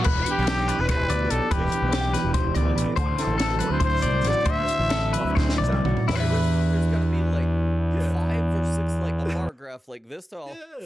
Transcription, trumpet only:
\new Staff \with { instrumentName = "Trumpet" } { \time 7/8 \key e \minor \tempo 4 = 137 r8 g'4~ g'16 b'16 b'4 a'8 | g'2 r4. | r8 a'4~ a'16 c''16 c''4 d''8 | e''2 r4. |
r2. r8 | r2. r8 | }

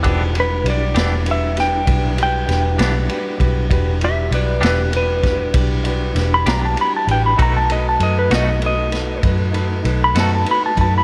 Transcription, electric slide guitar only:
\new Staff \with { instrumentName = "Electric slide guitar" } { \time 12/8 \key e \minor \tempo 4. = 65 r8 b'8 d''4 e''8 g''4 g''4 r4. | r8 <g' e''>8 <b' d''>8 <g' b'>8 b'4 r4 r16 b''16 ais''16 a''16 b''16 a''16 g''16 b''16 | ais''16 a''16 dis''16 a''16 dis''16 b'16 dis''8 dis''4 r4 r16 b''16 a''16 a''16 b''16 a''16 a''16 b''16 | }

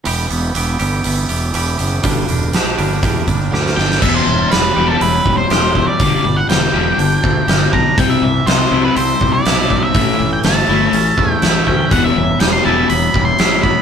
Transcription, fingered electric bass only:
\new Staff \with { instrumentName = "Fingered electric bass" } { \clef bass \time 4/4 \key e \minor \tempo 4 = 122 e,,8 e,,8 e,,8 g,,8 g,,8 e,,8 e,,8 fis,,8 | g,,8 e,,8 bes,,8 g,,8 e,8 g,,8 d,8 g,,8 | e,,8 e,,8 e,,8 e,,8 e,,8 e,,8 e,,4 | g,,8 g,,8 e,,8 e,,8 g,,8 d,8 g,,8 b,,8 |
c,8 c,8 c,8 c,8 c,8 c,8 b,,4 | a,,8 a,,8 g,,8 g,,8 a,,8 e,8 a,,8 d,8 | e,,8 e,,8 e,,8 e,,8 e,,8 e,,8 a,,4 | }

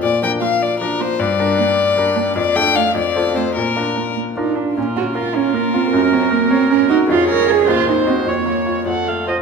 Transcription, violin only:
\new Staff \with { instrumentName = "Violin" } { \time 6/8 \key bes \major \tempo 4. = 102 d''8 g''8 f''8 d''8 bes'8 c''8 | d''2. | d''8 g''8 f''8 d''4 c''8 | bes'4. r4. |
\key bes \minor bes'2.~ | bes'2. | des''4. c''4. | des''4. a'4 r8 | }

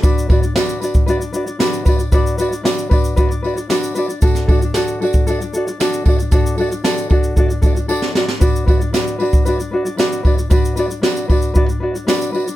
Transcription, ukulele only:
\new Staff \with { instrumentName = "Ukulele" } { \time 4/4 \key b \phrygian \tempo 4 = 115 <d' fis' b' d''>8 <d' fis' b' d''>16 <d' fis' d''>16 <d' fis' b' d''>8 <d' fis' b' d''>8 <d' fis' b' d''>16 <d' fis' d''>16 <d' fis' b' d''>16 <d' fis' d''>16 <d' fis' b' d''>8 <d' fis' b' d''>16 <d' fis' d''>16 | <d' fis' b' d''>8 <d' fis' b' d''>16 <d' fis' d''>16 <d' fis' b' d''>8 <d' fis' b' d''>8 <d' fis' b' d''>16 <d' fis' d''>16 <d' fis' b' d''>16 <d' fis' d''>16 <d' fis' b' d''>8 <d' fis' b' d''>16 <d' fis' d''>16 | <d' fis' a' d''>8 <d' fis' a' d''>16 <d' fis' d''>16 <d' fis' a' d''>8 <d' fis' a' d''>8 <d' fis' a' d''>16 <d' fis' d''>16 <d' fis' a' d''>16 <d' fis' d''>16 <d' fis' a' d''>8 <d' fis' a' d''>16 <d' fis' d''>16 | <d' fis' a' d''>8 <d' fis' a' d''>16 <d' fis' d''>16 <d' fis' a' d''>8 <d' fis' a' d''>8 <d' fis' a' d''>16 <d' fis' d''>16 <d' fis' a' d''>16 <d' fis' d''>16 <d' fis' a' d''>8 <d' fis' a' d''>16 <d' fis' d''>16 |
<d' fis' b' d''>8 <d' fis' b' d''>16 <d' fis' d''>16 <d' fis' b' d''>8 <d' fis' b' d''>8 <d' fis' b' d''>16 <d' fis' d''>16 <d' fis' b' d''>16 <d' fis' d''>16 <d' fis' b' d''>8 <d' fis' b' d''>16 <d' fis'>16 | <d' fis' b' d''>8 <d' fis' b' d''>16 <d' fis' d''>16 <d' fis' b' d''>8 <d' fis' b' d''>8 <d' fis' b' d''>16 <d' fis' d''>16 <d' fis' b' d''>16 <d' fis' d''>16 <d' fis' b' d''>8 <d' fis' b' d''>16 <d' fis' d''>16 | }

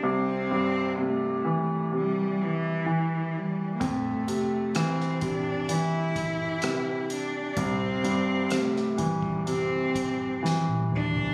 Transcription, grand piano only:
\new Staff \with { instrumentName = "Grand piano" } { \clef bass \time 4/4 \key c \mixolydian \tempo 4 = 64 c,8 g,8 c8 e8 c4 e4 | f,8 c8 e8 c8 e4 c4 | c,8 g,8 c8 e8 c4 e4 | }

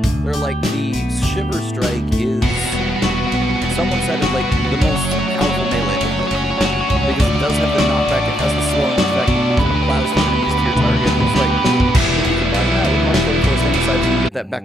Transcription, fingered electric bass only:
\new Staff \with { instrumentName = "Fingered electric bass" } { \clef bass \time 4/4 \key e \dorian \tempo 4 = 101 d,8 d,8 a,8 b,,8 d,8 a,8 d,8 a,8 | e,,8 e,,8 e,,8 b,,8 e,,4 g,,8 d,8 | fis,,4 fis,,8 fis,,8 fis,,8 fis,,8 fis,,8 cis,8 | d,8 d,8 d,8 a,,8 d,4 fis,8 b,8 |
d,4 d,8 d,8 d,8 d,8 d,8 b,8 | e,,8 e,,8 b,,8 d,8 e,,8 b,,8 e,,8 b,,8 | }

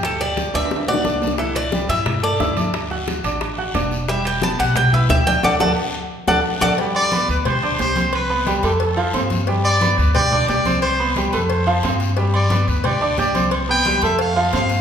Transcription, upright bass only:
\new Staff \with { instrumentName = "Upright bass" } { \clef bass \time 4/4 \key d \mixolydian \tempo 4 = 178 d,4. d,4. c,4~ | c,4. g,4. d,4~ | d,4. a,,4. e,,4~ | e,,4. b,,4. d,4 |
d,8 d,8 r4. d,8 r8 d,8 | r4. d,4. c,4~ | c,4. f,4. g,4~ | g,4. d,4. c,4~ |
c,4. f,4. g,4~ | g,4. d,4. c,4~ | c,4. f,4. g,4 | }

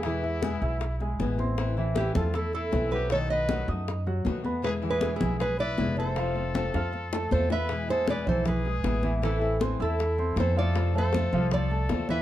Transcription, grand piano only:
\new Staff \with { instrumentName = "Grand piano" } { \time 4/4 \key e \phrygian \tempo 4 = 157 <e e' e''>4 <gis gis' gis''>8 <e' e'' e'''>4 <gis gis' gis''>4 <c' c'' c'''>8~ | <c' c'' c'''>8 <e e' e''>4 <a a' a''>4 <e' e'' e'''>4 <fis fis' fis''>8 | <dis dis' dis''>4 <fis fis' fis''>8 <dis' dis'' dis'''>4 <fis fis' fis''>4 <b b' b''>8~ | <b b' b''>8 <e e' e''>4 <gis gis' gis''>4 <e' e'' e'''>4 <a a' a''>8 |
<f f' f''>4 <a a' a''>8 <f' f'' f'''>4 <a a' a''>4 <b b' b''>8 | r8 <gis gis' gis''>4 <e e' e''>4 <gis gis' gis''>4 <e e' e''>8 | <e e' e''>4 <c' c'' c'''>8 <e' e'' e'''>4 <c' c'' c'''>4 <f f' f''>8~ | <f f' f''>8 <a a' a''>4 <f f' f''>4 <a a' a''>4 <e e' e''>8 | }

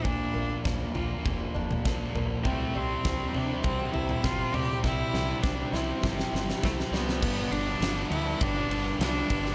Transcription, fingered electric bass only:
\new Staff \with { instrumentName = "Fingered electric bass" } { \clef bass \time 4/4 \key c \major \tempo 4 = 101 bes,,8 bes,,8 bes,,8 bes,,8 f,,8 f,,8 bes,,8 bes,,8 | c,8 c,8 c,8 c8 c,8 c,8 g,,8 c8 | c,8 c,8 c,8 c,8 g,,8 g,,8 c,8 c,8 | g,,8 g,,8 g,,8 d,8 g,,8 g,,8 c,8 g,,8 | }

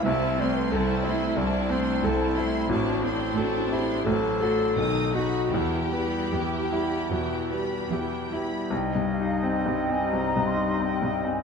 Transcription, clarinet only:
\new Staff \with { instrumentName = "Clarinet" } { \time 4/4 \key e \minor \tempo 4 = 86 e''8 d''16 b'16 c''8 e''8 d''8. r16 e'4 | fis'8 e'8 fis'8 g'8 a'4. fis'8 | e'2. r4 | \key c \minor g'1 | }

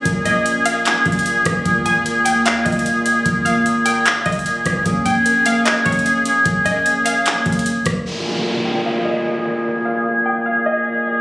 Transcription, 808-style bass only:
\new Staff \with { instrumentName = "808-style bass" } { \clef bass \time 4/4 \key bes \dorian \tempo 4 = 150 bes,,8 bes,,2 bes,,4 bes,,8 | aes,,8 aes,,4 ees,4 aes,,4. | aes,,8 aes,,2 aes,,8. g,,16 aes,,8 | bes,,8 bes,,2 bes,,4. |
bes,,8 bes,,2 bes,,4 bes,,8 | r1 | r1 | }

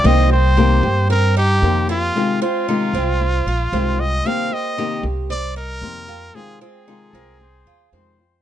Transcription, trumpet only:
\new Staff \with { instrumentName = "Trumpet" } { \time 4/4 \key c \minor \tempo 4 = 114 ees''8 c''4. bes'8 g'4 f'8~ | f'8 f'2. ees''8 | f''8 ees''4 r8 d''8 bes'4. | aes'8 aes'2. r8 | }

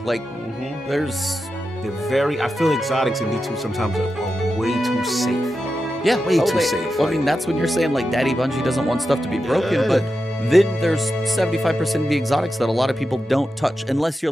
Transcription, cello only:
\new Staff \with { instrumentName = "Cello" } { \clef bass \time 4/4 \key a \major \tempo 4 = 126 cis,4 cis,4 fis,4 fis,4 | gis,4 gis,4 cis4 cis4 | fis,4 fis,4 b,4 b,4 | cis,4 cis,4 d,4 d,4 |
e,4 e,4 e,4 e,4 | a,1~ | a,1 | }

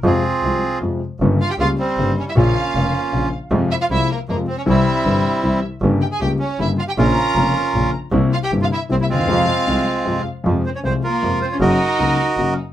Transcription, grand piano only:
\new Staff \with { instrumentName = "Grand piano" } { \clef bass \time 3/4 \key f \minor \tempo 4 = 156 <f, c f aes f'>8 r8 <c, c f aes f'>8 r8 <f, c f aes f'>8 r8 | <g,, g, des g bes g'>8 r8 <des, des g bes g'>8 r8 <g,, g, des g bes g'>8 r8 | <bes,, bes, des f bes f'>8 r8 <f,, f, des f bes f'>8 r8 <bes,, bes, des f bes f'>8 r8 | <f, c f aes f'>8 r8 <c, c f aes f'>8 r8 <f, c f aes f'>8 r8 |
<c, c e g e'>8 r8 <g,, g, c e g e'>8 r8 <c, c e g e'>8 r8 | <g,, g, des g bes g'>8 r8 <des, des g bes g'>8 r8 <g,, g, des g bes g'>8 r8 | <bes,, bes, des f bes f'>8 r8 <f,, f, des f bes f'>8 r8 <bes,, bes, des f bes f'>8 r8 | <c, c g bes e'>8 r8 <g,, g, c g bes e'>8 r8 <c, c g bes e'>8 r32 d,32 ees,32 e,32 |
<f, c f aes f'>8 r8 <c, c f aes f'>8 r8 <f, c f aes f'>8 r8 | <f, c f aes f'>8 r8 <c, c f aes f'>8 r8 <f, c f aes f'>8 r8 | <ges, des ges bes ges'>8 r8 <des, des ges bes ges'>8 r8 <ges, des ges bes ges'>8 r8 | }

